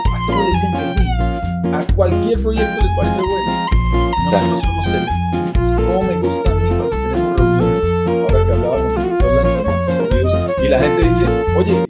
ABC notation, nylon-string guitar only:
X:1
M:2/4
L:1/8
Q:"Swing 16ths" 1/4=132
K:Fm
V:1 name="Nylon-string guitar"
z [F,B,DF] z [F,B,DF] | z [F,B,DF] z [F,B,DF] | z [F,A,CF] z [F,A,CF] | z [F,A,CF] z [F,A,CF] |
z [F,B,DF] z [F,B,DF] | z [F,A,CF] z [F,A,CF] | [K:Bbm] z [F,B,DF] z [F,B,DF] | z [F,=A,CF] z [F,A,CF] |
z [F,B,DF] z [F,B,DF] | z [F,=A,CF] z [F,A,CF] | z [F,B,DF] z [F,B,DF] | z [F,=A,CF] z [F,A,CF] |
z [F,B,DF] z [F,B,DF] |]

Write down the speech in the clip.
A todos le dicen que sí. A cualquier proyecto les parece bueno. Nosotros somos selectivos. ¿Cómo me gusta a mí cuando tenemos reuniones? Ahora que hablábamos de los dos lanzamientos seguidos y la gente dice, oye,